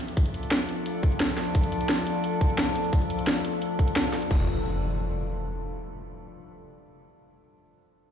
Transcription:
Already playing: synth drone F3 D4 F4 A4, ambient pad F4 A4 D5 A5
0.08 closed hi-hat
0.17 kick, closed hi-hat
0.26 closed hi-hat
0.34 closed hi-hat
0.43 closed hi-hat
0.51 snare, closed hi-hat
0.69 closed hi-hat
0.86 closed hi-hat
1.03 kick, closed hi-hat
1.12 closed hi-hat
1.20 snare, closed hi-hat
1.38 snare, closed hi-hat
1.46 closed hi-hat
1.55 kick, closed hi-hat
1.63 closed hi-hat
1.72 closed hi-hat
1.81 closed hi-hat
1.89 snare, closed hi-hat
2.07 closed hi-hat
2.24 closed hi-hat
2.41 kick, closed hi-hat
2.50 closed hi-hat
2.58 snare, closed hi-hat
2.76 closed hi-hat
2.84 closed hi-hat
2.93 kick, closed hi-hat
3.01 closed hi-hat
3.10 closed hi-hat
3.19 closed hi-hat
3.27 snare, closed hi-hat
3.45 closed hi-hat
3.62 closed hi-hat
3.79 kick, closed hi-hat
3.88 closed hi-hat
3.96 snare, closed hi-hat
4.13 snare, closed hi-hat
4.22 closed hi-hat
4.31 detuned saw bass E1, kick, crash, impact

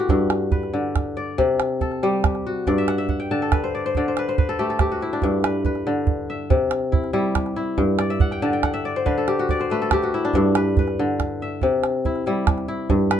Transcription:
Already playing: kora D3 A3 E4 G4 A4 B4
0.00 kora F#4
0.09 kora G2, calabash thump
0.30 calabash click
0.52 kora B4, calabash thump
0.63 calabash click
0.73 kora D3
0.96 calabash thump, calabash click
1.17 kora D5
1.38 kora C3, calabash thump
1.60 calabash click
1.81 kora A4, calabash thump
1.92 calabash click
2.03 kora G3 G4, calabash click
2.24 calabash thump, calabash click
2.35 calabash click
2.46 kora F#4
2.67 kora G2 D5, calabash thump
2.78 kora E5
2.88 kora F#5, calabash click
2.98 kora E5
3.09 kora F#5, calabash thump
3.20 kora G5
3.31 kora D3 A5
3.42 kora A4
3.52 kora B4, calabash thump, calabash click
3.64 kora C5
3.75 kora D5
3.86 kora C5
3.95 kora D3 D5, calabash thump
4.08 kora C5
4.17 kora B4, calabash click
4.28 kora C5, calabash click
4.38 kora B4, calabash thump
4.49 kora A4
4.59 kora A3 G4
4.70 kora A4, calabash click
4.79 kora G4, calabash thump, calabash click
4.92 kora F#4
5.01 kora E4, calabash click
5.13 kora D4
5.22 kora G2, calabash thump
5.44 kora B4, calabash click
5.65 kora B4, calabash thump
5.75 calabash click
5.87 kora D3
6.07 calabash thump
6.30 kora E5
6.50 kora C3, calabash thump
6.71 calabash click
6.92 kora E4, calabash thump
7.04 calabash click
7.13 kora G3 E4, calabash click
7.35 calabash thump, calabash click
7.46 calabash click
7.56 kora E4
7.78 kora G2, calabash thump
7.99 kora D5, calabash click
8.10 kora E5
8.20 kora F#5, calabash thump
8.31 kora G5, calabash click
8.42 kora D3 A5
8.53 kora G5
8.63 kora F#5, calabash thump, calabash click
8.74 kora E5
8.85 kora D5
8.96 kora C5
9.06 kora D3 B4, calabash thump
9.18 kora A4
9.28 kora G4, calabash click
9.39 kora F#4
9.49 kora D5, calabash thump
9.60 kora C5, calabash click
9.70 kora A3 B4, calabash click
9.82 kora A4
9.91 kora G4, calabash thump, calabash click
10.03 kora F#4, calabash click
10.14 kora E4
10.25 kora D4
10.33 kora G2, calabash thump
10.55 kora B4, calabash click
10.77 kora B4, calabash thump
10.88 calabash click
10.99 kora D3
11.20 calabash thump, calabash click
11.42 kora E5
11.62 kora C3, calabash thump
11.84 calabash click
12.05 kora E4, calabash thump
12.16 calabash click
12.26 kora G3 E4, calabash click
12.47 calabash thump, calabash click
12.58 calabash click
12.68 kora E4
12.90 kora G2, calabash thump
13.11 kora B4, calabash click

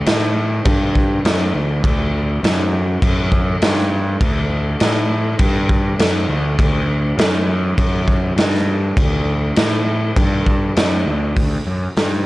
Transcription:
0.06 picked electric bass A2, snare, crash
0.65 picked electric bass G2, kick, crash
0.95 kick
1.25 picked electric bass F#2, snare, crash
1.55 picked electric bass D2
1.84 picked electric bass D2, kick, crash
2.43 picked electric bass F#2, snare, crash
3.02 picked electric bass F#2, kick, crash
3.32 kick
3.62 picked electric bass G2, snare, crash
3.78 snare
4.21 picked electric bass D2, kick, crash
4.80 picked electric bass A2, snare, crash
5.39 picked electric bass G2, kick, crash
5.69 kick
5.99 picked electric bass F#2, snare, crash
6.29 picked electric bass D2
6.59 picked electric bass D2, kick, crash
7.18 picked electric bass F#2, snare, crash
7.78 picked electric bass F#2, kick, crash
8.08 kick
8.36 picked electric bass G2, snare, crash
8.54 snare
8.97 picked electric bass D2, kick, crash
9.56 picked electric bass A2, snare, crash
10.16 picked electric bass G2, kick, crash
10.46 kick
10.77 picked electric bass F#2, snare, crash
11.06 picked electric bass D2
11.37 picked electric bass D2, kick, open hi-hat
11.67 picked electric bass F#2
11.96 picked electric bass G2, snare, open hi-hat

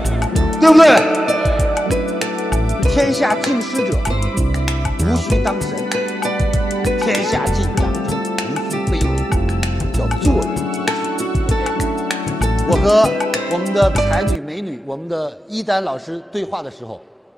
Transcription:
Already playing: synth keys G3 A3 C4 E4 F4, analog synth pad G3 E5 A5
0.04 fretless electric bass A1, shaker
0.22 closed hi-hat, low woodblock, shaker
0.32 fretless electric bass D2, synth keys F#3 A3, analog synth pad A4 E5 F#5 D6, nylon-string guitar A4, kick, closed hi-hat
0.37 synth keys D4 E4, shaker
0.53 closed hi-hat, shaker
0.67 shaker
0.84 closed hi-hat, shaker
0.97 nylon-string guitar A4, finger snap, closed hi-hat, low woodblock, shaker
1.15 closed hi-hat, shaker
1.28 nylon-string guitar D5, shaker
1.45 kick, closed hi-hat, shaker
1.59 kick, closed hi-hat, shaker
1.77 closed hi-hat, low woodblock, shaker
1.86 synth keys F#3 A3 C#4
1.90 synth keys D4 E4, nylon-string guitar B4, finger snap, kick, shaker
2.08 shaker
2.21 nylon-string guitar A4, finger snap, closed hi-hat, shaker
2.39 closed hi-hat, shaker
2.52 fretless electric bass A1, low woodblock, shaker
2.69 closed hi-hat, shaker
2.79 fretless electric bass C2, synth keys G3 C4, analog synth pad B5, kick
2.83 synth keys D4 E4, nylon-string guitar B4, closed hi-hat, shaker
3.00 closed hi-hat, shaker
3.14 shaker
3.30 closed hi-hat, low woodblock, shaker
3.44 nylon-string guitar C5, finger snap, closed hi-hat, shaker
3.61 closed hi-hat, shaker
3.75 nylon-string guitar B4, shaker
3.92 kick, closed hi-hat, shaker
4.05 fretless electric bass G1, closed hi-hat, low woodblock, shaker
4.10 nylon-string guitar C5
4.22 closed hi-hat, shaker
4.34 fretless electric bass C2, synth keys G3 C4, kick, shaker
4.39 synth keys D4 E4
4.54 finger snap, shaker
4.68 finger snap, closed hi-hat, shaker
4.85 kick, closed hi-hat, low woodblock, shaker
4.99 fretless electric bass E2, shaker
5.16 closed hi-hat, shaker
5.26 fretless electric bass G1, synth keys G3 A3 B3, kick, closed hi-hat
5.31 analog synth pad G3 F#5 A5 B5, synth keys D4 F#4, nylon-string guitar B4, shaker
5.47 closed hi-hat, low woodblock, shaker
5.61 high conga, shaker
5.78 closed hi-hat, shaker
5.92 nylon-string guitar B4, finger snap, closed hi-hat, shaker
6.08 closed hi-hat, shaker
6.22 nylon-string guitar D5, low woodblock, shaker
6.40 kick, closed hi-hat, high conga, shaker
6.53 kick, closed hi-hat, low conga, shaker
6.71 closed hi-hat, shaker
6.83 synth keys G3 A3 B3 D4 F#4, nylon-string guitar B4, finger snap, kick, shaker
7.01 low woodblock, shaker
7.15 nylon-string guitar A4, finger snap, closed hi-hat, shaker
7.32 closed hi-hat, high conga, low conga, shaker
7.47 fretless electric bass F1, analog synth pad E6, shaker
7.63 closed hi-hat, shaker
7.74 fretless electric bass F1, synth keys G3 A3 C4, kick, closed hi-hat, low woodblock, shaker
7.79 synth keys E4 F4, nylon-string guitar G4
7.95 closed hi-hat, shaker
8.08 nylon-string guitar A4, high conga, shaker
8.25 closed hi-hat, shaker
8.38 finger snap, closed hi-hat, shaker
8.56 closed hi-hat, low woodblock, shaker
8.71 nylon-string guitar G4, shaker
8.87 kick, closed hi-hat, high conga, shaker
9.01 fretless electric bass C2, nylon-string guitar G4, closed hi-hat, low conga, shaker
9.18 closed hi-hat, shaker
9.29 fretless electric bass F1, synth keys G3 A3 C4, kick, low woodblock, shaker
9.34 synth keys E4 F4
9.49 finger snap, shaker
9.63 finger snap, closed hi-hat, shaker
9.80 kick, closed hi-hat, high conga, low conga, shaker
9.94 fretless electric bass A1, shaker
10.11 closed hi-hat, low woodblock, shaker
10.22 fretless electric bass D2, synth keys F#3 A3 C#4, analog synth pad F#5 C#6, kick, closed hi-hat, shaker
10.26 synth keys D4 E4, nylon-string guitar G#4
10.42 closed hi-hat, shaker
10.56 high conga, shaker
10.74 closed hi-hat, shaker
10.88 nylon-string guitar A4, finger snap, closed hi-hat, low woodblock, shaker
11.04 closed hi-hat, shaker
11.19 nylon-string guitar F#4, shaker
11.35 kick, closed hi-hat, high conga, shaker
11.49 nylon-string guitar A4, kick, closed hi-hat, low conga, shaker
11.66 closed hi-hat, low woodblock, shaker
11.75 synth keys F#3 A3 C#4
11.80 synth keys D4 E4, finger snap, kick, shaker
11.98 shaker
12.11 finger snap, closed hi-hat, shaker
12.26 closed hi-hat, high conga, low conga, shaker
12.41 fretless electric bass A1, nylon-string guitar A4, low woodblock, shaker
12.59 closed hi-hat, shaker
12.68 synth keys G3 C4
12.72 fretless electric bass C2, synth keys D4 E4, nylon-string guitar G4, analog synth pad G5 B5 E6, kick, closed hi-hat, shaker
12.90 closed hi-hat, shaker
13.04 nylon-string guitar B4, high conga, shaker
13.20 closed hi-hat, low woodblock, shaker
13.34 nylon-string guitar C5, finger snap, closed hi-hat, shaker
13.51 closed hi-hat, shaker
13.66 shaker
13.82 kick, closed hi-hat, high conga, shaker
13.95 fretless electric bass G1, nylon-string guitar D5, closed hi-hat, low conga, low woodblock, shaker
14.13 closed hi-hat, shaker
14.24 synth keys G3 C4, kick, shaker
14.29 synth keys D4 E4

